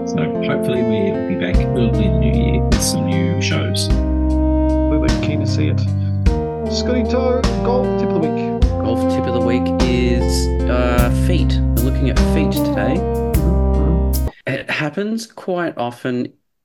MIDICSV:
0, 0, Header, 1, 5, 480
1, 0, Start_track
1, 0, Tempo, 787402
1, 937, Time_signature, 6, 3, 24, 8
1, 8703, End_track
2, 0, Start_track
2, 0, Title_t, "French horn"
2, 0, Program_c, 0, 60
2, 0, Note_on_c, 0, 58, 67
2, 215, Note_on_c, 0, 57, 79
2, 224, Note_off_c, 0, 58, 0
2, 756, Note_off_c, 0, 57, 0
2, 945, Note_on_c, 0, 58, 65
2, 1180, Note_on_c, 0, 57, 70
2, 1190, Note_off_c, 0, 58, 0
2, 1418, Note_on_c, 0, 58, 63
2, 1427, Note_off_c, 0, 57, 0
2, 1658, Note_off_c, 0, 58, 0
2, 1662, Note_on_c, 0, 60, 67
2, 2116, Note_off_c, 0, 60, 0
2, 2374, Note_on_c, 0, 63, 90
2, 3552, Note_off_c, 0, 63, 0
2, 3819, Note_on_c, 0, 58, 78
2, 4048, Note_on_c, 0, 57, 68
2, 4057, Note_off_c, 0, 58, 0
2, 4295, Note_on_c, 0, 58, 72
2, 4304, Note_off_c, 0, 57, 0
2, 4527, Note_off_c, 0, 58, 0
2, 4531, Note_on_c, 0, 55, 74
2, 5010, Note_on_c, 0, 58, 81
2, 5020, Note_off_c, 0, 55, 0
2, 5240, Note_off_c, 0, 58, 0
2, 5244, Note_on_c, 0, 60, 89
2, 6428, Note_off_c, 0, 60, 0
2, 7412, Note_on_c, 0, 55, 86
2, 7639, Note_off_c, 0, 55, 0
2, 7650, Note_on_c, 0, 62, 93
2, 7770, Note_on_c, 0, 60, 87
2, 7779, Note_off_c, 0, 62, 0
2, 7894, Note_on_c, 0, 58, 77
2, 7904, Note_off_c, 0, 60, 0
2, 8137, Note_on_c, 0, 55, 74
2, 8146, Note_off_c, 0, 58, 0
2, 8618, Note_off_c, 0, 55, 0
2, 8703, End_track
3, 0, Start_track
3, 0, Title_t, "Steel-string acoustic guitar"
3, 0, Program_c, 1, 25
3, 0, Note_on_c, 1, 41, 62
3, 0, Note_on_c, 1, 60, 39
3, 213, Note_on_c, 1, 53, 46
3, 461, Note_on_c, 1, 69, 57
3, 694, Note_off_c, 1, 60, 0
3, 696, Note_on_c, 1, 60, 47
3, 907, Note_off_c, 1, 53, 0
3, 910, Note_off_c, 1, 69, 0
3, 928, Note_on_c, 1, 48, 61
3, 936, Note_off_c, 1, 41, 0
3, 1175, Note_off_c, 1, 60, 0
3, 1178, Note_on_c, 1, 63, 49
3, 1653, Note_off_c, 1, 48, 0
3, 1659, Note_on_c, 1, 51, 44
3, 1903, Note_on_c, 1, 67, 58
3, 2142, Note_off_c, 1, 63, 0
3, 2144, Note_on_c, 1, 63, 48
3, 2379, Note_on_c, 1, 48, 58
3, 3093, Note_off_c, 1, 48, 0
3, 3095, Note_on_c, 1, 46, 53
3, 3337, Note_off_c, 1, 46, 0
3, 3340, Note_on_c, 1, 48, 54
3, 3572, Note_off_c, 1, 48, 0
3, 3575, Note_on_c, 1, 50, 57
3, 3593, Note_off_c, 1, 63, 0
3, 3814, Note_off_c, 1, 51, 0
3, 3817, Note_off_c, 1, 50, 0
3, 3821, Note_on_c, 1, 51, 58
3, 4037, Note_off_c, 1, 67, 0
3, 4063, Note_on_c, 1, 67, 55
3, 4539, Note_on_c, 1, 58, 48
3, 4771, Note_off_c, 1, 67, 0
3, 4778, Note_on_c, 1, 67, 53
3, 5012, Note_off_c, 1, 67, 0
3, 5019, Note_on_c, 1, 67, 56
3, 5231, Note_off_c, 1, 58, 0
3, 5231, Note_off_c, 1, 67, 0
3, 5258, Note_on_c, 1, 41, 60
3, 5261, Note_off_c, 1, 51, 0
3, 5503, Note_on_c, 1, 60, 45
3, 5982, Note_on_c, 1, 53, 52
3, 6224, Note_on_c, 1, 69, 60
3, 6452, Note_off_c, 1, 60, 0
3, 6460, Note_on_c, 1, 60, 49
3, 6672, Note_off_c, 1, 53, 0
3, 6673, Note_off_c, 1, 69, 0
3, 6699, Note_off_c, 1, 41, 0
3, 6700, Note_on_c, 1, 48, 71
3, 6939, Note_on_c, 1, 58, 42
3, 7186, Note_off_c, 1, 60, 0
3, 7189, Note_on_c, 1, 63, 48
3, 7420, Note_off_c, 1, 48, 0
3, 7420, Note_on_c, 1, 51, 48
3, 7657, Note_off_c, 1, 58, 0
3, 7659, Note_on_c, 1, 58, 53
3, 7895, Note_off_c, 1, 63, 0
3, 7897, Note_on_c, 1, 63, 52
3, 8131, Note_on_c, 1, 48, 63
3, 8149, Note_off_c, 1, 58, 0
3, 8373, Note_on_c, 1, 58, 46
3, 8616, Note_off_c, 1, 63, 0
3, 8618, Note_on_c, 1, 63, 49
3, 8703, Note_off_c, 1, 48, 0
3, 8703, Note_off_c, 1, 51, 0
3, 8703, Note_off_c, 1, 58, 0
3, 8703, Note_off_c, 1, 63, 0
3, 8703, End_track
4, 0, Start_track
4, 0, Title_t, "Upright bass"
4, 0, Program_c, 2, 32
4, 940, Note_on_c, 2, 36, 87
4, 1635, Note_off_c, 2, 36, 0
4, 1659, Note_on_c, 2, 43, 73
4, 2355, Note_off_c, 2, 43, 0
4, 2379, Note_on_c, 2, 36, 83
4, 3075, Note_off_c, 2, 36, 0
4, 3102, Note_on_c, 2, 43, 72
4, 3796, Note_off_c, 2, 43, 0
4, 3816, Note_on_c, 2, 39, 88
4, 4513, Note_off_c, 2, 39, 0
4, 4537, Note_on_c, 2, 34, 71
4, 5235, Note_off_c, 2, 34, 0
4, 5256, Note_on_c, 2, 41, 81
4, 5954, Note_off_c, 2, 41, 0
4, 5976, Note_on_c, 2, 36, 79
4, 6674, Note_off_c, 2, 36, 0
4, 6696, Note_on_c, 2, 36, 86
4, 7394, Note_off_c, 2, 36, 0
4, 7417, Note_on_c, 2, 36, 84
4, 8114, Note_off_c, 2, 36, 0
4, 8136, Note_on_c, 2, 36, 88
4, 8703, Note_off_c, 2, 36, 0
4, 8703, End_track
5, 0, Start_track
5, 0, Title_t, "Drums"
5, 940, Note_on_c, 9, 36, 72
5, 941, Note_on_c, 9, 42, 61
5, 1001, Note_off_c, 9, 36, 0
5, 1002, Note_off_c, 9, 42, 0
5, 1183, Note_on_c, 9, 42, 48
5, 1244, Note_off_c, 9, 42, 0
5, 1422, Note_on_c, 9, 42, 40
5, 1483, Note_off_c, 9, 42, 0
5, 1657, Note_on_c, 9, 38, 83
5, 1657, Note_on_c, 9, 42, 64
5, 1659, Note_on_c, 9, 36, 59
5, 1718, Note_off_c, 9, 38, 0
5, 1718, Note_off_c, 9, 42, 0
5, 1720, Note_off_c, 9, 36, 0
5, 1898, Note_on_c, 9, 42, 46
5, 1959, Note_off_c, 9, 42, 0
5, 2135, Note_on_c, 9, 42, 45
5, 2196, Note_off_c, 9, 42, 0
5, 2377, Note_on_c, 9, 42, 65
5, 2379, Note_on_c, 9, 36, 78
5, 2438, Note_off_c, 9, 42, 0
5, 2440, Note_off_c, 9, 36, 0
5, 2619, Note_on_c, 9, 42, 44
5, 2680, Note_off_c, 9, 42, 0
5, 2860, Note_on_c, 9, 42, 46
5, 2921, Note_off_c, 9, 42, 0
5, 3099, Note_on_c, 9, 36, 61
5, 3099, Note_on_c, 9, 38, 82
5, 3099, Note_on_c, 9, 42, 65
5, 3160, Note_off_c, 9, 36, 0
5, 3160, Note_off_c, 9, 38, 0
5, 3160, Note_off_c, 9, 42, 0
5, 3338, Note_on_c, 9, 42, 46
5, 3399, Note_off_c, 9, 42, 0
5, 3580, Note_on_c, 9, 42, 47
5, 3641, Note_off_c, 9, 42, 0
5, 3815, Note_on_c, 9, 42, 59
5, 3817, Note_on_c, 9, 36, 79
5, 3876, Note_off_c, 9, 42, 0
5, 3878, Note_off_c, 9, 36, 0
5, 4057, Note_on_c, 9, 42, 44
5, 4118, Note_off_c, 9, 42, 0
5, 4296, Note_on_c, 9, 42, 42
5, 4357, Note_off_c, 9, 42, 0
5, 4532, Note_on_c, 9, 38, 81
5, 4532, Note_on_c, 9, 42, 62
5, 4536, Note_on_c, 9, 36, 56
5, 4593, Note_off_c, 9, 38, 0
5, 4593, Note_off_c, 9, 42, 0
5, 4597, Note_off_c, 9, 36, 0
5, 4777, Note_on_c, 9, 42, 38
5, 4838, Note_off_c, 9, 42, 0
5, 5014, Note_on_c, 9, 42, 41
5, 5075, Note_off_c, 9, 42, 0
5, 5252, Note_on_c, 9, 42, 54
5, 5256, Note_on_c, 9, 36, 86
5, 5313, Note_off_c, 9, 42, 0
5, 5317, Note_off_c, 9, 36, 0
5, 5492, Note_on_c, 9, 42, 43
5, 5553, Note_off_c, 9, 42, 0
5, 5732, Note_on_c, 9, 42, 39
5, 5793, Note_off_c, 9, 42, 0
5, 5972, Note_on_c, 9, 38, 80
5, 5972, Note_on_c, 9, 42, 60
5, 5975, Note_on_c, 9, 36, 60
5, 6033, Note_off_c, 9, 38, 0
5, 6033, Note_off_c, 9, 42, 0
5, 6036, Note_off_c, 9, 36, 0
5, 6214, Note_on_c, 9, 42, 41
5, 6275, Note_off_c, 9, 42, 0
5, 6456, Note_on_c, 9, 42, 41
5, 6517, Note_off_c, 9, 42, 0
5, 6692, Note_on_c, 9, 42, 65
5, 6695, Note_on_c, 9, 36, 88
5, 6698, Note_on_c, 9, 82, 71
5, 6753, Note_off_c, 9, 42, 0
5, 6756, Note_off_c, 9, 36, 0
5, 6759, Note_off_c, 9, 82, 0
5, 6935, Note_on_c, 9, 42, 54
5, 6996, Note_off_c, 9, 42, 0
5, 7173, Note_on_c, 9, 42, 46
5, 7176, Note_on_c, 9, 82, 84
5, 7234, Note_off_c, 9, 42, 0
5, 7237, Note_off_c, 9, 82, 0
5, 7415, Note_on_c, 9, 36, 61
5, 7416, Note_on_c, 9, 38, 82
5, 7416, Note_on_c, 9, 42, 66
5, 7476, Note_off_c, 9, 36, 0
5, 7477, Note_off_c, 9, 38, 0
5, 7477, Note_off_c, 9, 42, 0
5, 7657, Note_on_c, 9, 42, 45
5, 7659, Note_on_c, 9, 82, 88
5, 7718, Note_off_c, 9, 42, 0
5, 7720, Note_off_c, 9, 82, 0
5, 7896, Note_on_c, 9, 42, 46
5, 7957, Note_off_c, 9, 42, 0
5, 8014, Note_on_c, 9, 82, 28
5, 8075, Note_off_c, 9, 82, 0
5, 8134, Note_on_c, 9, 82, 96
5, 8135, Note_on_c, 9, 36, 90
5, 8136, Note_on_c, 9, 42, 59
5, 8194, Note_off_c, 9, 82, 0
5, 8196, Note_off_c, 9, 36, 0
5, 8197, Note_off_c, 9, 42, 0
5, 8375, Note_on_c, 9, 42, 44
5, 8436, Note_off_c, 9, 42, 0
5, 8615, Note_on_c, 9, 42, 43
5, 8617, Note_on_c, 9, 82, 93
5, 8676, Note_off_c, 9, 42, 0
5, 8678, Note_off_c, 9, 82, 0
5, 8703, End_track
0, 0, End_of_file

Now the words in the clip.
So hopefully we'll be back early in the new year with some new shows. Absolutely keen to see it. Scotty Toe, golf tip of the week. Golf tip of the week is uh, feet. We're looking at feet today. hmm hmm It happens quite often